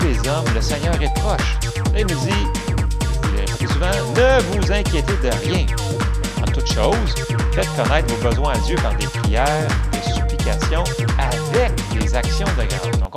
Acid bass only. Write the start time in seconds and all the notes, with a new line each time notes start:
0.14 A#2
0.24 C3
0.37 A#2
0.47 G2
0.83 G2
0.93 G2
1.16 C3
1.39 G2
1.62 A#2
1.75 G2
1.99 A#2
2.09 C3
2.22 A#2
2.32 G2
2.68 G2
2.78 G2
3.01 C3
3.24 G2
3.47 A#2
3.60 G2
3.83 A#2
3.93 C3
4.06 A#2
4.16 G2
4.52 G2
4.62 G2
4.85 C3
5.09 G2
5.32 A#2
5.45 G2
5.68 A#2
5.78 G2
5.91 C3
6.01 G3
6.37 C3
6.47 A#2
6.70 D#3
6.93 A#2
7.06 A#2
7.16 C3
7.29 A#2
7.52 C#3
7.62 D#3
7.75 C#3
7.85 A#2
8.22 A#2
8.32 A#2
8.55 D#3
8.78 A#2
8.91 A#2
9.01 C3
9.14 A#2
9.37 C#3
9.47 D#3
9.60 C#3
9.70 A#2
10.06 A#2
10.16 A#2
10.39 D#3
10.62 A#2
10.76 A#2
10.86 C3
10.99 A#2
11.22 C#3
11.32 D#3
11.45 C#3
11.55 A#2
11.91 A#2
12.01 A#2
12.24 D#3
12.47 A#2
12.60 A#2
12.70 C3
12.83 A#2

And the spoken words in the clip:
les hommes, le Seigneur est proche. Là, il nous dit, je vous l'ai répété souvent, ne vous inquiétez de rien. Mais en toute chose, faites connaître vos besoins à Dieu par des prières, des supplications, avec des actions de grâce. Donc,